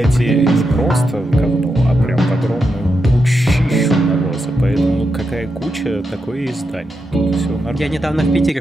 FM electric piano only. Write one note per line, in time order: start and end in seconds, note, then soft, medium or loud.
0.00 0.21 D3 medium
0.00 0.21 E3 medium
0.00 0.22 A3 medium
0.00 0.23 C#4 loud
0.26 1.27 D3 medium
0.26 1.28 E3 medium
0.26 1.28 A3 medium
0.26 1.29 C#4 loud
1.31 3.64 D3 medium
1.31 3.65 E3 medium
1.31 3.65 A3 medium
1.31 3.66 C#4 loud
3.69 4.70 D3 medium
3.69 4.71 E3 medium
3.69 4.71 A3 medium
3.69 4.72 C#4 loud
4.74 7.07 D2 medium
4.74 7.07 E3 medium
4.74 7.08 F#3 medium
4.74 7.08 A3 medium
4.74 7.08 C#4 loud
7.11 8.13 D2 medium
7.11 8.13 E3 medium
7.11 8.14 F#3 medium
7.11 8.14 A3 medium
7.11 8.15 C#4 loud
8.17 8.49 D2 medium
8.17 8.49 E3 medium
8.17 8.49 F#3 medium
8.17 8.49 A3 medium
8.17 8.49 C#4 medium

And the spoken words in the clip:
не кстати, определились. не просто в говно, а прям в огромную кучищу навоза. Поэтому какая куча, такое и издание. Тут все нормально. Я недавно в Питере